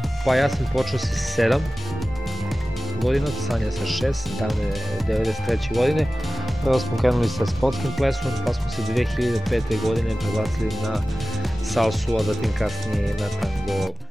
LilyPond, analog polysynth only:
\new Staff \with { instrumentName = "Analog polysynth" } { \time 4/4 \key g \dorian \tempo 4 = 121 r8 <bes d' f' g' a'>8 r2 r8 <g c' e' f' a'>8~ | <g c' e' f' a'>8 <g c' e' f' c''>2~ <g c' e' f' c''>8. <g c' e' f' a'>16 <g c' e' f' a'>16 r16 | r8 <a c' e' g' a'>8 r2 r8 <f c' d' e' a'>8~ | <f c' d' e' a'>8 <e f c' d' c''>2~ <e f c' d' c''>8. <f c' d' e' a'>16 <f c' d' e' a'>16 r16 |
r8 <bes d' f' g' a'>8 r2 r8 <g c' e' f' a'>8~ | <g c' e' f' a'>8 <g c' e' f' c''>2~ <g c' e' f' c''>8. <g c' e' f' a'>16 <g c' e' f' a'>16 r16 | r8 <a c' e' g' a'>8 r2 r8 <f c' d' e' a'>8 | }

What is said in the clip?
Pa ja sam počeo sa sedam godina, Sanja sa šest, davne 93. godine. Prvo smo krenuli sa sportskim plesom, pa smo se 2005. godine prebacili na salsu, a zatim kasnije na tango,